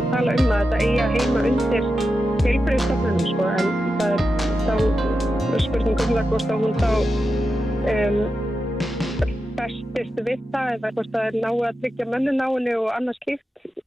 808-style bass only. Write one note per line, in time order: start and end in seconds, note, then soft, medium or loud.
0.39 2.35 A#1 loud
2.39 3.01 A#1 loud
3.00 3.18 F2 medium
4.19 4.77 G#1 loud
4.79 5.41 G#1 loud
5.40 5.58 C3 medium
5.59 6.36 A1 loud
6.79 9.96 A#1 loud